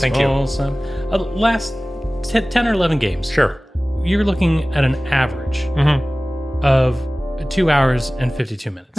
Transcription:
Already playing: G1 A3 D4 F4 G4 C5
0.32 F1 D4
0.53 F1
0.96 F1
2.04 F1
3.11 F1
3.75 C2 B2 D4 E4 G4 C5
3.96 C2
4.39 C2
5.46 C2
6.53 C2
7.18 D1 C4 F4 A4 D5
7.39 D1
7.82 D1

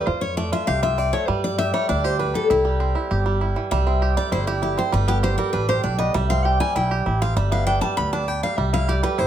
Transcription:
0.07 F2 F4 C5
0.21 C#5
0.37 A3 D5
0.52 F4 E5
0.67 C2 G4 F5
0.83 F4 E5
0.98 C4 D5
1.13 A3 C#5
1.28 G2 G3 B4
1.44 D5
1.58 G4 E5
1.74 G3 C#5
1.89 D2 D4 D5
2.04 G4 C5
2.19 D4 B4
2.34 B3 A4
2.50 C2 E4 G4
2.65 G3
2.80 C4
2.95 E4
3.11 G1 G4
3.26 G3
3.41 E4
3.56 E3
3.71 C2 G3 E5
3.87 C4
4.02 G4
4.17 G3 D5
4.32 G1 E4 C5
4.47 E4 G4
4.62 E4 G4
4.78 C4 C5
4.92 G1 G3 B4
5.08 B3 G4
5.23 G4 C5
5.38 G3 A#4
5.53 A1 D4 B4
5.69 G4 C5
5.83 B1 D4 D5
5.98 B3 D#5
6.14 C2 G3 E5
6.30 C4 F5
6.45 G4 G5
6.60 G3 G#5
6.76 B1 E4 G5
6.91 G4
7.06 A1 E4
7.22 C4 F5
7.36 G1 G3 E5
7.52 B3 F5
7.67 D4 G5
7.81 G3 A5
7.97 D2 B3 B5
8.13 D4 A5
8.28 B3 G5
8.43 G3 F5
8.57 C2 G3 E5
8.73 E4 F5
8.88 G4 D5
9.03 G3 B4
9.18 G1 E4 C5

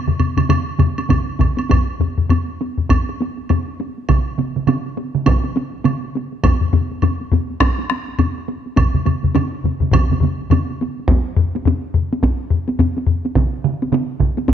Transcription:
0.07 taiko low-mid, taiko mid
0.19 taiko low-mid, taiko mid, taiko high, high woodblock
0.37 taiko low-mid, taiko mid, taiko high, high woodblock
0.49 taiko low-mid, taiko mid, taiko high, high woodblock
0.79 taiko low-mid, taiko mid, taiko high, high woodblock
0.98 taiko high, high woodblock
1.09 taiko, taiko low-mid, taiko mid, taiko high, high woodblock
1.39 taiko, taiko low-mid, taiko mid, taiko high, high woodblock
1.57 taiko high, high woodblock
1.70 taiko, taiko low-mid, taiko high, high woodblock
1.88 taiko high
2.00 taiko low-mid, taiko high
2.18 taiko low-mid, taiko high
2.29 taiko low-mid, taiko high, high woodblock
2.49 taiko high
2.61 taiko high
2.78 taiko low-mid, taiko high
2.89 taiko, taiko low-mid, taiko high, high woodblock
3.09 taiko high
3.21 taiko high
3.38 taiko high
3.49 taiko low-mid, taiko high, high woodblock
3.68 taiko high
3.80 taiko high
3.98 taiko high
4.09 taiko, taiko mid, taiko high, high woodblock
4.38 taiko mid, taiko high
4.56 taiko mid, taiko high
4.67 taiko mid, taiko high, high woodblock
4.85 taiko high
4.97 taiko high
5.15 taiko mid, taiko high
5.26 taiko, taiko mid, taiko high, high woodblock
5.44 taiko high
5.56 taiko high
5.73 taiko high
5.85 taiko mid, taiko high, high woodblock
6.04 taiko high
6.15 taiko high
6.32 taiko high
6.44 taiko, taiko low-mid, taiko high, high woodblock
6.61 taiko low-mid, taiko high
6.73 taiko low-mid, taiko high
6.91 taiko high
7.02 taiko low-mid, taiko high, high woodblock
7.21 taiko high
7.32 taiko low-mid, taiko high
7.50 taiko high
7.60 taiko rim, taiko, taiko high, high woodblock
7.79 taiko high
7.90 taiko rim, taiko high
8.08 taiko high
8.19 taiko low-mid, taiko high, high woodblock
8.38 taiko high
8.48 taiko high
8.66 taiko high
8.76 taiko, taiko low-mid, taiko mid, taiko high, high woodblock
8.94 taiko low-mid, taiko mid, taiko high
9.06 taiko low-mid, taiko mid, taiko high, high woodblock
9.23 taiko low-mid, taiko mid, taiko high
9.35 taiko low-mid, taiko mid, taiko high, high woodblock
9.53 taiko high
9.64 taiko low-mid, taiko mid, taiko high
9.80 taiko low-mid, taiko mid, taiko high
9.92 taiko, taiko low-mid, taiko mid, taiko high, high woodblock
10.09 taiko low-mid, taiko mid, taiko high
10.20 taiko low-mid, taiko mid, taiko high
10.42 taiko high
10.50 taiko low-mid, taiko mid, taiko high, high woodblock
10.70 taiko high
10.81 taiko high
11.00 taiko high
11.08 taiko, taiko low-mid, taiko high
11.37 taiko low-mid
11.56 taiko high
11.65 taiko low-mid, taiko high
11.94 taiko low-mid
12.13 taiko high
12.23 taiko, taiko high
12.50 taiko low-mid
12.68 taiko high
12.79 taiko low-mid, taiko high
12.97 taiko high
13.07 taiko low-mid
13.25 taiko high
13.35 taiko, taiko mid, taiko high
13.64 taiko mid
13.82 taiko high
13.92 taiko mid, taiko high
14.20 taiko, taiko mid
14.37 taiko high
14.48 taiko, taiko high

